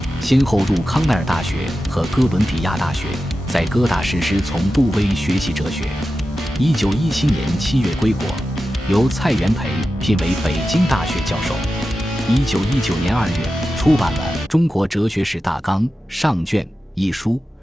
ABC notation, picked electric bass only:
X:1
M:4/4
L:1/8
Q:1/4=166
K:A
V:1 name="Picked electric bass" clef=bass
E,,, E,,, E,,, E,,, E,,, B,,, B,,, F,,, | F,,, E,,, F,,, F,,, F,,, C,, F,,, F,,, | F,,, F,,, F,,, F,,, F,,, C,, C,, D,, | D,, B,,, D,, D,, D,, A,, D,, D,, |
D,, D,, D,, D,, D,, A,, A,,, D,, | =C,, A,,, C,, C,, C,, =G,, C,, C,, | =C,, C,, C,, C,, C,, =G,, =G,,, G,,, | A,,, C,, A,,, A,,, A,,, A,,, A,,, A,,, |
A,,, A,,, A,,,2 A,,, A,,, A,,, A,,, | E,,, G,,, E,,, E,,, E,,, E,,, E,,, D,, |]